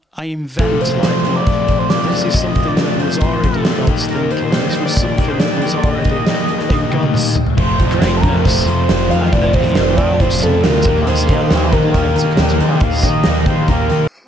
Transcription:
0.59 distorted electric guitar F2 C3 F3 A3 C4 F4, analog synth lead A4, kick, closed hi-hat
0.81 analog synth lead C5, closed hi-hat
1.03 snare, closed hi-hat
1.25 distorted electric guitar F2 C3 F3 A3 C4 F4, closed hi-hat
1.36 analog synth lead D5
1.47 kick, closed hi-hat
1.68 kick, closed hi-hat
1.79 analog synth lead C5
1.90 distorted electric guitar F2 C3 F3 A3 C4, analog synth lead D5, snare, closed hi-hat
1.94 distorted electric guitar F4
2.12 closed hi-hat
2.33 distorted electric guitar F2 C3 F3 A3 C4 F4, analog synth lead D#5, kick, closed hi-hat
2.55 kick, closed hi-hat
2.67 analog synth lead D5
2.77 snare, closed hi-hat
2.99 distorted electric guitar F2 C3 F3 A3 C4 F4, analog synth lead C5, closed hi-hat
3.21 analog synth lead C5, kick, closed hi-hat
3.44 analog synth lead A4, kick, closed hi-hat
3.64 distorted electric guitar F2 C3 F3 A3 C4 F4, snare, closed hi-hat
3.87 distorted electric guitar D#3 A#3 D#4 G4, kick, closed hi-hat
4.09 analog synth lead A#4, closed hi-hat
4.30 analog synth lead C5, closed hi-hat
4.51 distorted electric guitar D#3 A#3 D#4 G4, snare, closed hi-hat
4.75 closed hi-hat
4.85 analog synth lead D5
4.97 kick, closed hi-hat
5.18 distorted electric guitar D#3 A#3 D#4 G4, kick, closed hi-hat
5.28 analog synth lead C5
5.39 analog synth lead D5, snare, closed hi-hat
5.60 distorted electric guitar D#3 A#3 D#4 G4, closed hi-hat
5.81 analog synth lead D5, kick, closed hi-hat
5.92 analog synth lead D#5
6.04 kick, closed hi-hat
6.26 distorted electric guitar D#3 A#3 D#4 G4, snare, closed hi-hat
6.48 closed hi-hat
6.59 snare
6.70 kick, snare
6.90 distorted electric guitar D#3 A#3 D#4 G4, high tom
7.03 high tom
7.14 mid tom
7.35 floor tom
7.46 floor tom
7.57 picked electric bass F1, distorted electric guitar F2 C3 F3 A3 C4 F4, analog synth lead C5, kick, crash
7.80 picked electric bass F2, distorted electric guitar F3 A3 C4 F4, kick, closed hi-hat
8.02 picked electric bass F1, distorted electric guitar F3 A3 C4 F4, snare, closed hi-hat
8.17 analog synth lead A4
8.21 picked electric bass F2, distorted electric guitar F3 A3 C4 F4, analog synth lead A#4, kick, closed hi-hat
8.39 analog synth lead A#4
8.45 picked electric bass F1, distorted electric guitar F2 C3 F3 A3 C4 F4, analog synth lead C5, kick, closed hi-hat
8.66 picked electric bass F2, distorted electric guitar A3 C4 F4, closed hi-hat
8.71 distorted electric guitar F3
8.89 picked electric bass F1, distorted electric guitar F3 A3 C4 F4, snare, closed hi-hat
9.10 picked electric bass F2, overdriven electric guitar C4, analog synth lead F5, closed hi-hat
9.32 picked electric bass F1, distorted electric guitar F2 C3 F3 A3 C4 F4, analog synth lead D5, kick, closed hi-hat
9.53 picked electric bass F2, distorted electric guitar F3 A3 C4 F4, analog synth lead C5, kick, closed hi-hat
9.75 picked electric bass F1, distorted electric guitar F3 A3 C4, analog synth lead C5, snare, closed hi-hat
9.80 distorted electric guitar F4
9.97 picked electric bass F2, distorted electric guitar F3 A3 C4 F4, analog synth lead D5, kick, closed hi-hat
10.20 picked electric bass F1, distorted electric guitar F2 C3 F3 A3 C4 F4, analog synth lead C5, kick, closed hi-hat
10.40 picked electric bass F2, distorted electric guitar F3 A3 C4 F4, analog synth lead A4, closed hi-hat
10.62 picked electric bass D2, distorted electric guitar F3 A3 C4 F4, analog synth lead A#4, snare, closed hi-hat
10.84 picked electric bass D#2, distorted electric guitar D#3 A#3 D#4 G4, kick, closed hi-hat
11.07 picked electric bass D#2, distorted electric guitar D#3 A#3 D#4 G4, analog synth lead C5, closed hi-hat
11.29 picked electric bass D#3, distorted electric guitar A#3 D#4 G4, kick, closed hi-hat
11.51 picked electric bass D#2, distorted electric guitar D#3 A#3 D#4 G4, snare, closed hi-hat
11.71 picked electric bass D#3, overdriven electric guitar A#3, distorted electric guitar G4, analog synth lead A#4, kick, closed hi-hat
11.76 distorted electric guitar A#3 D#4
11.94 picked electric bass D#2, distorted electric guitar D#3 A#3, kick, closed hi-hat
11.98 distorted electric guitar D#4 G4
12.15 picked electric bass D#3, distorted electric guitar G4, closed hi-hat
12.20 distorted electric guitar A#3 D#4
12.37 picked electric bass D#2, distorted electric guitar D#3 A#3, overdriven electric guitar G4, snare, closed hi-hat
12.42 distorted electric guitar D#4 G4
12.60 picked electric bass D#3, overdriven electric guitar D#4, analog synth lead C5, closed hi-hat
12.80 picked electric bass D#2, distorted electric guitar D#3 A#3 D#4 G4, analog synth lead F5, kick, closed hi-hat
13.03 picked electric bass D#3, distorted electric guitar A#3 D#4 G4, analog synth lead D#5, kick, closed hi-hat
13.24 picked electric bass D#2, distorted electric guitar D#3 A#3 D#4, snare, closed hi-hat
13.29 distorted electric guitar G4
13.46 picked electric bass D#3, distorted electric guitar A#3 D#4 G4, analog synth lead C5, kick, closed hi-hat
13.68 picked electric bass D#2, distorted electric guitar D#3 A#3 D#4 G4, analog synth lead A#4, kick, closed hi-hat
13.90 picked electric bass D#3, distorted electric guitar A#3 D#4 G4, closed hi-hat

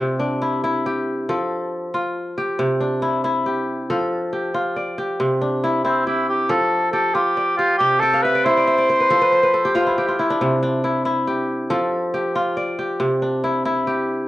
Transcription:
Already playing: kora C3 F4 G4 D5
0.20 kora D4
0.42 kora E4
0.64 kora E4
0.86 kora G4
1.29 kora F3 A4
1.94 kora F4
2.38 kora G4
2.59 kora C3
2.81 kora D4
3.02 kora E4
3.24 kora E4
3.46 kora G4
3.90 kora F3 A4
4.33 kora G4
4.54 kora F4
4.76 kora D5
4.98 kora G4
5.20 kora C3
5.42 kora D4
5.64 kora E4
5.85 cor anglais C4, kora E4
6.06 cor anglais E4, kora G4
6.29 cor anglais G4
6.49 kora F3 A4, cor anglais A4
6.92 kora G4, cor anglais A4
7.14 kora F4, cor anglais G4
7.37 kora D5
7.57 cor anglais F4, kora G4
7.78 kora C3, cor anglais G4
8.00 cor anglais A4, kora G5
8.14 kora F5
8.22 cor anglais B4, kora E5
8.35 kora D5
8.45 kora E4 E5, cor anglais C5
8.57 kora D5
8.67 kora E5
8.78 kora D5
8.89 kora C5
9.00 kora B4
9.10 kora F3 A4
9.21 kora B4
9.32 kora C5
9.43 kora B4
9.54 kora A4
9.65 kora G4
9.75 kora F4
9.87 kora E4
9.98 kora G4
10.08 kora F4
10.19 kora E4
10.30 kora D4
10.41 kora C3
10.63 kora D4
10.84 kora E4
11.05 kora E4
11.27 kora G4
11.70 kora F3 A4
12.14 kora G4
12.36 kora F4
12.57 kora D5
12.79 kora G4
13.00 kora C3
13.22 kora D4
13.44 kora E4
13.65 kora E4
13.87 kora G4

